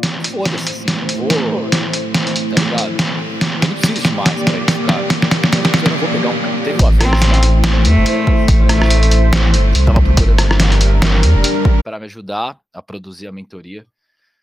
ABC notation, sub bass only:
X:1
M:4/4
L:1/16
Q:"Swing 16ths" 1/4=142
K:Aphr
V:1 name="Sub bass" clef=bass
A,,,8- A,,,2 E,, G,,, z4 | A,,,8- A,,,2 G,,,2 C,,4 | G,,,8- G,,,2 E,, F,,, z4 | z16 |
A,,,8- A,,,2 E,, G,,, z4 | A,,,8- A,,,2 G,,,2 C,,4 | G,,,8- G,,,2 E,, F,,, z4 |]